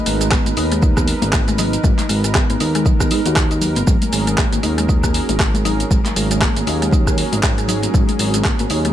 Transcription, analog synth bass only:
0.06 0.38 G#1 loud
0.46 0.53 G#1 medium
0.57 1.14 D#2 medium
1.23 1.78 G#1 medium
1.84 1.93 G#1 loud
2.09 2.41 G#1 loud
2.50 2.56 G#1 medium
2.61 3.13 D#2 medium
3.11 3.20 G#2 medium
3.26 3.78 D#2 medium
3.76 3.83 F#1 loud
3.87 3.97 G#1 loud
4.13 4.44 G#1 loud
4.53 4.60 G#1 medium
4.63 5.20 D#2 medium
5.29 5.84 G#1 medium
5.91 6.00 G#1 loud
6.16 6.48 G#1 loud
6.56 6.63 G#1 medium
6.67 7.24 D#2 loud
7.32 7.88 G#1 medium
7.94 8.03 G#1 loud
8.19 8.51 G#1 loud
8.59 8.66 G#1 medium
8.70 8.93 D#2 medium

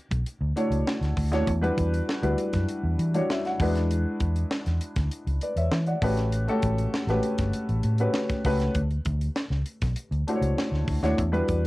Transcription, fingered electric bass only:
0.11 0.22 B1 medium
0.41 0.52 D2 medium
0.70 0.82 C#2 medium
1.01 1.12 D2 medium
1.17 1.31 D2 medium
1.31 1.43 D#2 medium
1.47 1.69 E2 loud
1.77 2.00 E2 medium
2.23 2.34 D2 medium
2.53 2.64 F#2 medium
2.83 2.95 E2 medium
2.98 3.21 E3 medium
3.60 4.04 E2 loud
4.21 4.43 E2 medium
4.67 4.77 E2 medium
4.96 5.07 D2 medium
5.27 5.38 C#2 medium
5.56 5.67 E2 medium
5.71 5.94 E3 loud
6.02 6.47 A1 medium
6.63 6.85 A1 medium
7.07 7.19 A1 medium
7.39 7.50 G1 medium
7.69 7.80 A1 medium
7.84 8.06 A2 medium
8.45 8.67 C#2 medium
8.75 8.97 D2 loud
9.05 9.28 D2 loud
9.50 9.62 C#2 medium
9.82 9.93 B1 medium
10.11 10.22 D2 medium
10.41 10.53 C#2 loud
10.72 10.83 D2 medium
10.87 10.98 D2 medium
11.03 11.14 D#2 medium
11.18 11.40 E2 loud
11.48 11.67 E2 medium

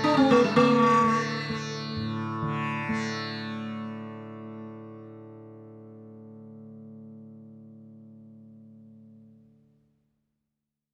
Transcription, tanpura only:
0.00 1.96 A2 medium
0.00 0.56 D3 medium
0.00 0.21 A3 medium
0.21 1.03 A3 medium
0.56 2.42 D3 medium
1.03 1.49 A3 medium
1.49 2.89 A3 medium
1.96 9.11 A2 medium
2.42 9.57 D3 medium
2.89 8.99 A3 medium

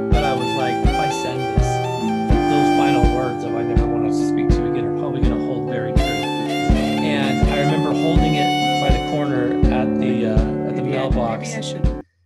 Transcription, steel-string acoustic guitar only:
0.00 0.85 A2 medium
0.00 0.82 C#4 medium
0.00 0.54 G4 medium
0.10 2.27 E3 medium
0.55 1.27 G4 medium
0.82 2.26 E2 medium
0.82 2.27 C#4 medium
1.28 2.27 G4 medium
1.56 2.00 B2 medium
2.01 2.30 A2 medium
2.29 5.19 G2 medium
2.29 3.01 D3 medium
2.29 4.49 B3 medium
2.29 2.74 D4 medium
2.29 3.46 F4 medium
2.74 3.76 D4 medium
3.02 3.74 D3 medium
3.47 4.19 F4 medium
3.75 4.48 D3 medium
3.75 5.67 D4 medium
4.20 5.19 F4 medium
4.49 5.95 D3 medium
4.49 5.20 B3 medium
5.22 8.16 D2 medium
5.22 6.39 F#4 medium
5.67 6.69 C4 medium
5.95 7.41 D3 medium
6.39 7.14 F#4 medium
6.68 7.42 A2 medium
6.68 8.19 C4 medium
7.14 8.16 F#4 medium
7.42 8.88 D3 medium
7.42 10.36 F#3 medium
8.16 11.11 D2 medium
8.16 9.34 F#4 medium
8.62 9.63 C4 medium
8.89 10.36 D3 medium
9.35 10.07 F#4 medium
9.63 10.36 A2 medium
9.63 11.07 C4 medium
10.08 11.07 F#4 medium
10.37 11.83 D3 medium
10.37 12.01 F#3 medium
11.12 12.01 D2 medium
11.12 12.01 F#4 medium
11.56 12.01 C4 medium
11.84 12.01 D3 medium

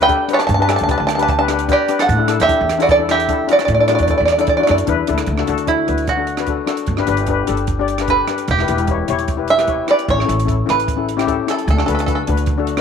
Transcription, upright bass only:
0.00 0.10 D2 medium
0.49 0.76 G2 loud
0.81 0.98 D2 medium
1.00 1.70 D2 medium
2.09 2.36 A2 loud
2.40 2.57 E2 medium
2.61 3.30 E2 medium
3.69 3.95 A2 loud
3.99 4.17 E2 medium
4.20 4.63 E2 medium
4.70 4.87 F#2 medium
4.88 5.06 E2 medium
5.09 5.27 D2 medium
5.27 5.46 D2 loud
5.48 5.83 D2 medium
5.88 6.58 D2 medium
6.88 7.06 G1 medium
7.08 7.43 G1 medium
7.49 8.19 G1 medium
8.48 8.66 E1 loud
8.69 9.04 E1 medium
9.09 9.79 E1 medium
10.08 10.26 A1 loud
10.28 10.64 A1 medium
10.69 11.39 A1 medium
11.68 11.85 D2 loud
11.88 12.23 D2 medium
12.28 12.80 D2 medium

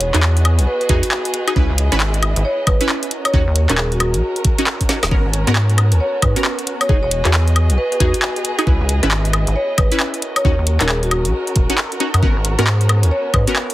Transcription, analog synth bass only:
0.00 0.11 E1 loud
0.14 0.60 E2 medium
0.59 0.66 B1 medium
0.89 1.02 E2 medium
1.56 1.68 C#2 loud
1.70 1.89 C#2 loud
1.92 2.34 G#1 medium
2.36 2.44 G#1 medium
2.67 2.79 G#1 loud
3.34 3.46 D#2 loud
3.47 3.67 D#2 loud
3.70 4.16 D#1 medium
4.14 4.22 A#1 medium
5.03 5.11 D#1 medium
5.11 5.24 G#1 loud
5.25 5.45 G#1 loud
5.47 5.94 G#2 medium
5.92 6.00 D#2 medium
6.23 6.35 G#2 loud
6.89 7.02 E1 loud
7.03 7.22 E1 loud
7.25 7.71 E2 medium
7.70 7.77 B1 medium
8.00 8.13 E2 medium
8.67 8.79 C#2 loud
8.81 9.00 C#2 medium
9.03 9.45 G#1 medium
9.48 9.55 G#1 medium
9.78 9.91 G#1 medium
10.45 10.57 D#2 loud
10.59 10.78 D#2 medium
10.81 11.27 D#1 medium
11.25 11.33 A#1 medium
11.56 11.68 D#1 loud
12.14 12.22 F#2 medium
12.23 12.35 G#1 medium
12.36 12.56 G#1 loud
12.58 13.04 G#2 medium
13.03 13.11 D#2 medium
13.34 13.46 G#2 loud

